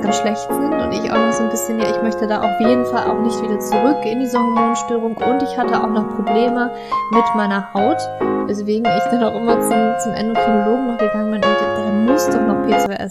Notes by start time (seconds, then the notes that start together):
0.05 A#1 G#4 C#5 F5
0.49 F3 A#3 C#4 G#4
0.72 D#5
1.15 F4 G#4 C#5
1.34 F1
1.80 F4 G#4 C5
1.98 G1
2.43 F5
2.63 G#1 F#4 B4 D#5
3.05 F#3 G#3 B3 G#4
3.72 B4 F5 G#5
3.91 C#2
4.35 B5
4.56 F5 G#5 C#6
5.19 F#2 A#4 C#5 F#5
5.63 F#3 G#3 A#3 F#4
6.27 G#4 A#4 F5
6.48 C#2
6.92 C6
7.13 F5 A#5 C#6
7.77 G#1 C5 D#5 F#5
8.20 D#3 G#3 C4 F#4
8.85 C5 F5
9.06 D#2
9.48 D#3 G#3 C4 G#4 C5
9.71 C5 F5
10.35 C#2 G#4 C5 F5
10.99 D#5
11.42 F4 G#4 C#5
11.63 G#2
12.08 F4 G#4 C5
12.27 C#3 G#3 C4 F4
12.72 G#4 B4 F5